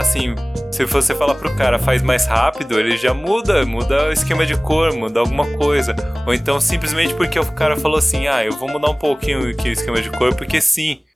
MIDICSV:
0, 0, Header, 1, 6, 480
1, 0, Start_track
1, 0, Tempo, 722892
1, 1567, Time_signature, 4, 2, 24, 8
1, 7046, End_track
2, 0, Start_track
2, 0, Title_t, "Marimba"
2, 0, Program_c, 0, 12
2, 12, Note_on_c, 0, 75, 78
2, 124, Note_off_c, 0, 75, 0
2, 363, Note_on_c, 0, 70, 97
2, 479, Note_off_c, 0, 70, 0
2, 734, Note_on_c, 0, 70, 80
2, 844, Note_off_c, 0, 70, 0
2, 1090, Note_on_c, 0, 72, 85
2, 1157, Note_off_c, 0, 72, 0
2, 1446, Note_on_c, 0, 75, 79
2, 1561, Note_off_c, 0, 75, 0
2, 1806, Note_on_c, 0, 70, 110
2, 1920, Note_off_c, 0, 70, 0
2, 2165, Note_on_c, 0, 70, 72
2, 2280, Note_off_c, 0, 70, 0
2, 2526, Note_on_c, 0, 72, 75
2, 2595, Note_off_c, 0, 72, 0
2, 2887, Note_on_c, 0, 75, 76
2, 3001, Note_off_c, 0, 75, 0
2, 3246, Note_on_c, 0, 70, 109
2, 3361, Note_off_c, 0, 70, 0
2, 3606, Note_on_c, 0, 69, 77
2, 3720, Note_off_c, 0, 69, 0
2, 3969, Note_on_c, 0, 72, 84
2, 4036, Note_off_c, 0, 72, 0
2, 4321, Note_on_c, 0, 74, 84
2, 4438, Note_off_c, 0, 74, 0
2, 4687, Note_on_c, 0, 69, 103
2, 4801, Note_off_c, 0, 69, 0
2, 5046, Note_on_c, 0, 69, 81
2, 5160, Note_off_c, 0, 69, 0
2, 5402, Note_on_c, 0, 72, 81
2, 5473, Note_off_c, 0, 72, 0
2, 5770, Note_on_c, 0, 74, 80
2, 5883, Note_off_c, 0, 74, 0
2, 6127, Note_on_c, 0, 69, 91
2, 6241, Note_off_c, 0, 69, 0
2, 6484, Note_on_c, 0, 69, 74
2, 6599, Note_off_c, 0, 69, 0
2, 6845, Note_on_c, 0, 72, 85
2, 6914, Note_off_c, 0, 72, 0
2, 7046, End_track
3, 0, Start_track
3, 0, Title_t, "Five-string banjo"
3, 0, Program_c, 1, 105
3, 4, Note_on_c, 1, 72, 101
3, 233, Note_off_c, 1, 72, 0
3, 246, Note_on_c, 1, 58, 70
3, 595, Note_off_c, 1, 58, 0
3, 606, Note_on_c, 1, 58, 80
3, 675, Note_off_c, 1, 58, 0
3, 728, Note_on_c, 1, 60, 72
3, 796, Note_off_c, 1, 60, 0
3, 850, Note_on_c, 1, 63, 73
3, 957, Note_off_c, 1, 63, 0
3, 973, Note_on_c, 1, 72, 106
3, 1198, Note_off_c, 1, 72, 0
3, 1210, Note_on_c, 1, 58, 73
3, 1556, Note_off_c, 1, 58, 0
3, 1571, Note_on_c, 1, 58, 76
3, 1637, Note_off_c, 1, 58, 0
3, 1694, Note_on_c, 1, 60, 77
3, 1759, Note_off_c, 1, 60, 0
3, 1813, Note_on_c, 1, 63, 67
3, 1918, Note_off_c, 1, 63, 0
3, 1929, Note_on_c, 1, 72, 102
3, 2156, Note_off_c, 1, 72, 0
3, 2168, Note_on_c, 1, 58, 76
3, 2515, Note_off_c, 1, 58, 0
3, 2531, Note_on_c, 1, 58, 87
3, 2597, Note_off_c, 1, 58, 0
3, 2650, Note_on_c, 1, 60, 74
3, 2717, Note_off_c, 1, 60, 0
3, 2766, Note_on_c, 1, 63, 68
3, 2874, Note_off_c, 1, 63, 0
3, 2884, Note_on_c, 1, 72, 109
3, 3113, Note_off_c, 1, 72, 0
3, 3125, Note_on_c, 1, 58, 73
3, 3474, Note_off_c, 1, 58, 0
3, 3482, Note_on_c, 1, 57, 83
3, 3553, Note_off_c, 1, 57, 0
3, 3604, Note_on_c, 1, 62, 84
3, 3674, Note_off_c, 1, 62, 0
3, 3726, Note_on_c, 1, 65, 76
3, 3835, Note_off_c, 1, 65, 0
3, 3844, Note_on_c, 1, 77, 96
3, 4074, Note_off_c, 1, 77, 0
3, 4085, Note_on_c, 1, 57, 78
3, 4434, Note_off_c, 1, 57, 0
3, 4445, Note_on_c, 1, 57, 80
3, 4514, Note_off_c, 1, 57, 0
3, 4563, Note_on_c, 1, 62, 75
3, 4634, Note_off_c, 1, 62, 0
3, 4681, Note_on_c, 1, 65, 69
3, 4792, Note_off_c, 1, 65, 0
3, 4804, Note_on_c, 1, 77, 104
3, 5034, Note_off_c, 1, 77, 0
3, 5047, Note_on_c, 1, 57, 73
3, 5395, Note_off_c, 1, 57, 0
3, 5408, Note_on_c, 1, 57, 82
3, 5476, Note_off_c, 1, 57, 0
3, 5529, Note_on_c, 1, 62, 75
3, 5596, Note_off_c, 1, 62, 0
3, 5648, Note_on_c, 1, 65, 71
3, 5755, Note_off_c, 1, 65, 0
3, 5764, Note_on_c, 1, 77, 90
3, 5993, Note_off_c, 1, 77, 0
3, 6007, Note_on_c, 1, 57, 80
3, 6355, Note_off_c, 1, 57, 0
3, 6365, Note_on_c, 1, 57, 85
3, 6434, Note_off_c, 1, 57, 0
3, 6489, Note_on_c, 1, 62, 73
3, 6556, Note_off_c, 1, 62, 0
3, 6610, Note_on_c, 1, 65, 69
3, 6716, Note_off_c, 1, 65, 0
3, 6728, Note_on_c, 1, 77, 110
3, 6956, Note_off_c, 1, 77, 0
3, 6973, Note_on_c, 1, 57, 72
3, 7046, Note_off_c, 1, 57, 0
3, 7046, End_track
4, 0, Start_track
4, 0, Title_t, "Upright bass"
4, 0, Program_c, 2, 32
4, 0, Note_on_c, 2, 36, 90
4, 336, Note_off_c, 2, 36, 0
4, 367, Note_on_c, 2, 31, 92
4, 936, Note_off_c, 2, 31, 0
4, 969, Note_on_c, 2, 31, 89
4, 1209, Note_off_c, 2, 31, 0
4, 1209, Note_on_c, 2, 36, 87
4, 1410, Note_off_c, 2, 36, 0
4, 1451, Note_on_c, 2, 36, 88
4, 1550, Note_off_c, 2, 36, 0
4, 2290, Note_on_c, 2, 31, 93
4, 2738, Note_off_c, 2, 31, 0
4, 2767, Note_on_c, 2, 36, 97
4, 3130, Note_on_c, 2, 31, 77
4, 3140, Note_off_c, 2, 36, 0
4, 3229, Note_off_c, 2, 31, 0
4, 3488, Note_on_c, 2, 38, 99
4, 4177, Note_off_c, 2, 38, 0
4, 4205, Note_on_c, 2, 33, 99
4, 4775, Note_off_c, 2, 33, 0
4, 4803, Note_on_c, 2, 33, 85
4, 5049, Note_off_c, 2, 33, 0
4, 5049, Note_on_c, 2, 38, 88
4, 5250, Note_off_c, 2, 38, 0
4, 5287, Note_on_c, 2, 38, 92
4, 5388, Note_off_c, 2, 38, 0
4, 6125, Note_on_c, 2, 33, 98
4, 6575, Note_off_c, 2, 33, 0
4, 6604, Note_on_c, 2, 38, 91
4, 6842, Note_off_c, 2, 38, 0
4, 6846, Note_on_c, 2, 41, 108
4, 6947, Note_off_c, 2, 41, 0
4, 6960, Note_on_c, 2, 43, 103
4, 7046, Note_off_c, 2, 43, 0
4, 7046, End_track
5, 0, Start_track
5, 0, Title_t, "Percussion blips"
5, 847, Note_on_c, 9, 64, 86
5, 913, Note_off_c, 9, 64, 0
5, 1384, Note_on_c, 9, 64, 65
5, 1450, Note_off_c, 9, 64, 0
5, 2405, Note_on_c, 9, 64, 71
5, 2472, Note_off_c, 9, 64, 0
5, 4682, Note_on_c, 9, 64, 82
5, 4749, Note_off_c, 9, 64, 0
5, 5162, Note_on_c, 9, 64, 69
5, 5229, Note_off_c, 9, 64, 0
5, 5646, Note_on_c, 9, 64, 63
5, 5712, Note_off_c, 9, 64, 0
5, 6247, Note_on_c, 9, 64, 73
5, 6314, Note_off_c, 9, 64, 0
5, 7046, End_track
6, 0, Start_track
6, 0, Title_t, "Drums"
6, 4, Note_on_c, 9, 46, 32
6, 10, Note_on_c, 9, 82, 34
6, 70, Note_off_c, 9, 46, 0
6, 76, Note_off_c, 9, 82, 0
6, 125, Note_on_c, 9, 36, 109
6, 128, Note_on_c, 9, 37, 100
6, 128, Note_on_c, 9, 46, 69
6, 135, Note_on_c, 9, 82, 40
6, 192, Note_off_c, 9, 36, 0
6, 195, Note_off_c, 9, 37, 0
6, 195, Note_off_c, 9, 46, 0
6, 201, Note_off_c, 9, 82, 0
6, 253, Note_on_c, 9, 82, 22
6, 319, Note_off_c, 9, 82, 0
6, 372, Note_on_c, 9, 82, 76
6, 438, Note_off_c, 9, 82, 0
6, 483, Note_on_c, 9, 46, 45
6, 489, Note_on_c, 9, 82, 34
6, 549, Note_off_c, 9, 46, 0
6, 556, Note_off_c, 9, 82, 0
6, 605, Note_on_c, 9, 46, 71
6, 606, Note_on_c, 9, 36, 102
6, 611, Note_on_c, 9, 82, 45
6, 671, Note_off_c, 9, 46, 0
6, 673, Note_off_c, 9, 36, 0
6, 678, Note_off_c, 9, 82, 0
6, 726, Note_on_c, 9, 46, 15
6, 733, Note_on_c, 9, 82, 24
6, 768, Note_off_c, 9, 46, 0
6, 768, Note_on_c, 9, 46, 17
6, 799, Note_off_c, 9, 82, 0
6, 810, Note_off_c, 9, 46, 0
6, 810, Note_on_c, 9, 46, 20
6, 847, Note_off_c, 9, 46, 0
6, 847, Note_on_c, 9, 46, 23
6, 853, Note_on_c, 9, 82, 77
6, 887, Note_off_c, 9, 46, 0
6, 887, Note_on_c, 9, 46, 24
6, 913, Note_off_c, 9, 82, 0
6, 913, Note_on_c, 9, 82, 36
6, 929, Note_off_c, 9, 46, 0
6, 929, Note_on_c, 9, 46, 29
6, 980, Note_off_c, 9, 82, 0
6, 995, Note_off_c, 9, 46, 0
6, 1085, Note_on_c, 9, 37, 98
6, 1085, Note_on_c, 9, 46, 64
6, 1087, Note_on_c, 9, 36, 105
6, 1091, Note_on_c, 9, 82, 41
6, 1152, Note_off_c, 9, 37, 0
6, 1152, Note_off_c, 9, 46, 0
6, 1153, Note_off_c, 9, 36, 0
6, 1158, Note_off_c, 9, 82, 0
6, 1214, Note_on_c, 9, 82, 22
6, 1280, Note_off_c, 9, 82, 0
6, 1454, Note_on_c, 9, 82, 76
6, 1520, Note_off_c, 9, 82, 0
6, 1565, Note_on_c, 9, 46, 66
6, 1567, Note_on_c, 9, 36, 106
6, 1571, Note_on_c, 9, 82, 47
6, 1631, Note_off_c, 9, 46, 0
6, 1634, Note_off_c, 9, 36, 0
6, 1637, Note_off_c, 9, 82, 0
6, 1683, Note_on_c, 9, 46, 39
6, 1689, Note_on_c, 9, 82, 20
6, 1749, Note_off_c, 9, 46, 0
6, 1755, Note_off_c, 9, 82, 0
6, 1808, Note_on_c, 9, 82, 76
6, 1875, Note_off_c, 9, 82, 0
6, 1924, Note_on_c, 9, 46, 13
6, 1930, Note_on_c, 9, 82, 35
6, 1946, Note_off_c, 9, 46, 0
6, 1946, Note_on_c, 9, 46, 17
6, 1966, Note_off_c, 9, 46, 0
6, 1966, Note_on_c, 9, 46, 18
6, 1982, Note_off_c, 9, 46, 0
6, 1982, Note_on_c, 9, 46, 20
6, 1996, Note_off_c, 9, 82, 0
6, 2003, Note_off_c, 9, 46, 0
6, 2003, Note_on_c, 9, 46, 24
6, 2023, Note_off_c, 9, 46, 0
6, 2023, Note_on_c, 9, 46, 29
6, 2042, Note_off_c, 9, 46, 0
6, 2042, Note_on_c, 9, 37, 104
6, 2042, Note_on_c, 9, 46, 63
6, 2048, Note_on_c, 9, 36, 118
6, 2049, Note_on_c, 9, 82, 43
6, 2109, Note_off_c, 9, 37, 0
6, 2109, Note_off_c, 9, 46, 0
6, 2114, Note_off_c, 9, 36, 0
6, 2115, Note_off_c, 9, 82, 0
6, 2170, Note_on_c, 9, 82, 23
6, 2236, Note_off_c, 9, 82, 0
6, 2290, Note_on_c, 9, 82, 83
6, 2357, Note_off_c, 9, 82, 0
6, 2405, Note_on_c, 9, 46, 43
6, 2412, Note_on_c, 9, 82, 34
6, 2472, Note_off_c, 9, 46, 0
6, 2478, Note_off_c, 9, 82, 0
6, 2525, Note_on_c, 9, 46, 64
6, 2529, Note_on_c, 9, 36, 115
6, 2532, Note_on_c, 9, 82, 47
6, 2592, Note_off_c, 9, 46, 0
6, 2596, Note_off_c, 9, 36, 0
6, 2598, Note_off_c, 9, 82, 0
6, 2648, Note_on_c, 9, 46, 33
6, 2654, Note_on_c, 9, 82, 24
6, 2715, Note_off_c, 9, 46, 0
6, 2721, Note_off_c, 9, 82, 0
6, 2773, Note_on_c, 9, 82, 83
6, 2813, Note_off_c, 9, 82, 0
6, 2813, Note_on_c, 9, 82, 63
6, 2855, Note_off_c, 9, 82, 0
6, 2855, Note_on_c, 9, 82, 53
6, 2895, Note_off_c, 9, 82, 0
6, 2895, Note_on_c, 9, 82, 36
6, 2961, Note_off_c, 9, 82, 0
6, 3009, Note_on_c, 9, 36, 116
6, 3010, Note_on_c, 9, 37, 111
6, 3010, Note_on_c, 9, 46, 70
6, 3017, Note_on_c, 9, 82, 43
6, 3075, Note_off_c, 9, 36, 0
6, 3077, Note_off_c, 9, 37, 0
6, 3077, Note_off_c, 9, 46, 0
6, 3083, Note_off_c, 9, 82, 0
6, 3137, Note_on_c, 9, 82, 25
6, 3204, Note_off_c, 9, 82, 0
6, 3257, Note_on_c, 9, 82, 74
6, 3323, Note_off_c, 9, 82, 0
6, 3372, Note_on_c, 9, 82, 34
6, 3439, Note_off_c, 9, 82, 0
6, 3487, Note_on_c, 9, 46, 70
6, 3488, Note_on_c, 9, 36, 114
6, 3494, Note_on_c, 9, 82, 51
6, 3554, Note_off_c, 9, 36, 0
6, 3554, Note_off_c, 9, 46, 0
6, 3560, Note_off_c, 9, 82, 0
6, 3608, Note_on_c, 9, 46, 42
6, 3615, Note_on_c, 9, 82, 21
6, 3675, Note_off_c, 9, 46, 0
6, 3681, Note_off_c, 9, 82, 0
6, 3735, Note_on_c, 9, 82, 85
6, 3801, Note_off_c, 9, 82, 0
6, 3849, Note_on_c, 9, 46, 29
6, 3856, Note_on_c, 9, 82, 36
6, 3916, Note_off_c, 9, 46, 0
6, 3922, Note_off_c, 9, 82, 0
6, 3968, Note_on_c, 9, 36, 115
6, 3974, Note_on_c, 9, 37, 103
6, 3974, Note_on_c, 9, 46, 63
6, 3980, Note_on_c, 9, 82, 47
6, 4034, Note_off_c, 9, 36, 0
6, 4040, Note_off_c, 9, 37, 0
6, 4040, Note_off_c, 9, 46, 0
6, 4046, Note_off_c, 9, 82, 0
6, 4099, Note_on_c, 9, 82, 25
6, 4165, Note_off_c, 9, 82, 0
6, 4218, Note_on_c, 9, 82, 83
6, 4285, Note_off_c, 9, 82, 0
6, 4330, Note_on_c, 9, 46, 41
6, 4337, Note_on_c, 9, 82, 35
6, 4397, Note_off_c, 9, 46, 0
6, 4403, Note_off_c, 9, 82, 0
6, 4446, Note_on_c, 9, 36, 110
6, 4449, Note_on_c, 9, 46, 62
6, 4455, Note_on_c, 9, 82, 48
6, 4513, Note_off_c, 9, 36, 0
6, 4515, Note_off_c, 9, 46, 0
6, 4521, Note_off_c, 9, 82, 0
6, 4568, Note_on_c, 9, 46, 34
6, 4574, Note_on_c, 9, 82, 11
6, 4611, Note_off_c, 9, 82, 0
6, 4611, Note_on_c, 9, 82, 13
6, 4634, Note_off_c, 9, 46, 0
6, 4653, Note_off_c, 9, 82, 0
6, 4653, Note_on_c, 9, 82, 15
6, 4689, Note_off_c, 9, 82, 0
6, 4689, Note_on_c, 9, 82, 83
6, 4755, Note_off_c, 9, 82, 0
6, 4772, Note_on_c, 9, 82, 21
6, 4813, Note_off_c, 9, 82, 0
6, 4813, Note_on_c, 9, 82, 36
6, 4879, Note_off_c, 9, 82, 0
6, 4926, Note_on_c, 9, 36, 109
6, 4927, Note_on_c, 9, 37, 104
6, 4927, Note_on_c, 9, 46, 60
6, 4934, Note_on_c, 9, 82, 48
6, 4992, Note_off_c, 9, 36, 0
6, 4994, Note_off_c, 9, 37, 0
6, 4994, Note_off_c, 9, 46, 0
6, 5000, Note_off_c, 9, 82, 0
6, 5051, Note_on_c, 9, 82, 25
6, 5118, Note_off_c, 9, 82, 0
6, 5168, Note_on_c, 9, 82, 72
6, 5235, Note_off_c, 9, 82, 0
6, 5291, Note_on_c, 9, 82, 39
6, 5358, Note_off_c, 9, 82, 0
6, 5404, Note_on_c, 9, 46, 65
6, 5405, Note_on_c, 9, 36, 110
6, 5410, Note_on_c, 9, 82, 47
6, 5470, Note_off_c, 9, 46, 0
6, 5472, Note_off_c, 9, 36, 0
6, 5477, Note_off_c, 9, 82, 0
6, 5523, Note_on_c, 9, 46, 41
6, 5529, Note_on_c, 9, 82, 21
6, 5589, Note_off_c, 9, 46, 0
6, 5596, Note_off_c, 9, 82, 0
6, 5652, Note_on_c, 9, 82, 84
6, 5719, Note_off_c, 9, 82, 0
6, 5766, Note_on_c, 9, 46, 28
6, 5772, Note_on_c, 9, 82, 34
6, 5832, Note_off_c, 9, 46, 0
6, 5838, Note_off_c, 9, 82, 0
6, 5885, Note_on_c, 9, 36, 115
6, 5886, Note_on_c, 9, 37, 101
6, 5886, Note_on_c, 9, 46, 58
6, 5892, Note_on_c, 9, 82, 45
6, 5951, Note_off_c, 9, 36, 0
6, 5952, Note_off_c, 9, 37, 0
6, 5952, Note_off_c, 9, 46, 0
6, 5959, Note_off_c, 9, 82, 0
6, 6014, Note_on_c, 9, 82, 26
6, 6081, Note_off_c, 9, 82, 0
6, 6131, Note_on_c, 9, 82, 89
6, 6197, Note_off_c, 9, 82, 0
6, 6247, Note_on_c, 9, 46, 18
6, 6253, Note_on_c, 9, 82, 34
6, 6314, Note_off_c, 9, 46, 0
6, 6320, Note_off_c, 9, 82, 0
6, 6327, Note_on_c, 9, 46, 26
6, 6365, Note_on_c, 9, 36, 102
6, 6368, Note_off_c, 9, 46, 0
6, 6368, Note_on_c, 9, 46, 61
6, 6374, Note_on_c, 9, 82, 48
6, 6409, Note_off_c, 9, 46, 0
6, 6409, Note_on_c, 9, 46, 32
6, 6431, Note_off_c, 9, 36, 0
6, 6441, Note_off_c, 9, 82, 0
6, 6475, Note_off_c, 9, 46, 0
6, 6490, Note_on_c, 9, 46, 33
6, 6496, Note_on_c, 9, 82, 24
6, 6556, Note_off_c, 9, 46, 0
6, 6563, Note_off_c, 9, 82, 0
6, 6614, Note_on_c, 9, 82, 80
6, 6680, Note_off_c, 9, 82, 0
6, 6733, Note_on_c, 9, 82, 34
6, 6774, Note_off_c, 9, 82, 0
6, 6774, Note_on_c, 9, 82, 29
6, 6816, Note_off_c, 9, 82, 0
6, 6816, Note_on_c, 9, 82, 23
6, 6845, Note_on_c, 9, 36, 114
6, 6849, Note_on_c, 9, 37, 105
6, 6849, Note_on_c, 9, 46, 65
6, 6855, Note_off_c, 9, 82, 0
6, 6855, Note_on_c, 9, 82, 44
6, 6911, Note_off_c, 9, 36, 0
6, 6915, Note_off_c, 9, 37, 0
6, 6915, Note_off_c, 9, 46, 0
6, 6922, Note_off_c, 9, 82, 0
6, 6933, Note_on_c, 9, 82, 11
6, 6967, Note_on_c, 9, 46, 29
6, 6973, Note_off_c, 9, 82, 0
6, 6973, Note_on_c, 9, 82, 25
6, 7033, Note_off_c, 9, 46, 0
6, 7039, Note_off_c, 9, 82, 0
6, 7046, End_track
0, 0, End_of_file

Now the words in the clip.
assim. Se você falar pro cara faz mais rápido, ele já muda, muda o esquema de cor, muda alguma coisa. Ou então simplesmente porque o cara falou assim, ah, eu vou mudar um pouquinho aqui o esquema de cor, porque sim.